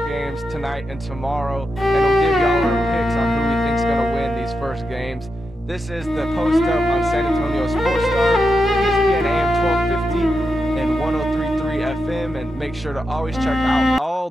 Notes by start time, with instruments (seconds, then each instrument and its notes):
Already playing: double bass A#1, horsehead fiddle A#4
1.78 horsehead fiddle G4
2.25 horsehead fiddle F4
2.63 horsehead fiddle A#3
5.58 double bass A#1
6.02 horsehead fiddle D#4
6.46 horsehead fiddle F4
7.29 horsehead fiddle D#4
7.78 horsehead fiddle A#4
7.85 horsehead fiddle C5
7.95 horsehead fiddle A#4
8.04 horsehead fiddle C5
8.11 horsehead fiddle A#4
8.36 horsehead fiddle G4
9.21 horsehead fiddle F4
10.13 horsehead fiddle D#4
11.65 double bass A#1
13.34 horsehead fiddle C4